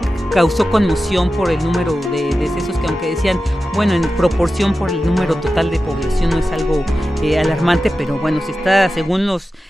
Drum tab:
HH |x-x-x-x-x-x-x-x-|x-x-x-x-x-x-x-x-|x-x-x-x-x-x-x-x-|x-x-x-x---------|
SH |xxxxxxxxxxxxxxxx|xxxxxxxxxxxxxxxx|xxxxxxxxxxxxxxxx|xxxxxxxx--------|
SD |----r-r-----r---|----r-------r---|----r-r-----r---|----r-r---------|
BD |o--o--o-o-------|o--o--o-o-----o-|---o--o-o-------|o-----o---------|